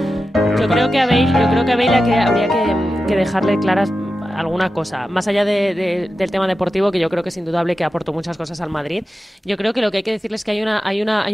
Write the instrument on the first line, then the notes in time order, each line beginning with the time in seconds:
grand piano
Already playing: D#3 G3 C#4 G4 A#4 D#5
0.34 G#1 G#2 G#4 C5 D#5
0.72 D#3 G#3 C4 F5
1.10 F1 F2 G5
1.34 C5 F5 G#5
1.49 F3 G#3 C4
1.82 G5
1.87 A#1 A#2 A#4 D5 F5
2.11 G#5
2.26 F3 G#3 D4 A#4 D5 F5
2.50 D#5 G5 A#5
2.64 D#2 D#3
3.04 D#3 G3 C#4
3.40 G#2 D#3 C4 D#4 G#4 C5 C6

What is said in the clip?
yo, creo que a Bale, yo creo que a Bale que habría que, dejarle claras alguna cosa. Más allá del tema deportivo, que yo creo que es indudable que aportó muchas cosas al Madrid, yo creo que lo que hay que decirles es que hay, una, hay, una, hay